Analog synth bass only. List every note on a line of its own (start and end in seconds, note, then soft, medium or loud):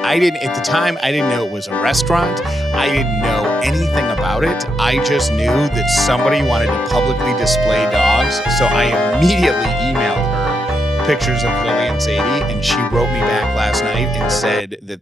1.92 2.23 G1 loud
2.44 2.75 D2 medium
2.95 3.36 G1 loud
3.64 3.95 D2 loud
4.16 4.47 G1 loud
4.67 4.98 G1 loud
5.19 5.50 D2 medium
5.70 6.11 G1 loud
6.39 6.70 D2 medium
6.91 7.22 G1 loud
7.42 7.73 F1 loud
7.94 8.25 C2 medium
8.46 8.86 F1 loud
9.14 9.45 C2 medium
9.65 9.96 F1 loud
10.17 10.48 G1 medium
10.68 10.99 D2 medium
11.20 11.61 G1 loud
11.88 12.19 D2 medium
12.40 12.70 G1 loud
12.91 13.22 F1 loud
13.43 13.74 C2 loud
13.94 14.35 F1 loud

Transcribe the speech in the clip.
I didn't at the time. I didn't know it was a restaurant. I didn't know anything about it. I just knew that somebody wanted to publicly display dogs. So I immediately emailed her pictures of Lily and Sadie, and she wrote me back last night and said that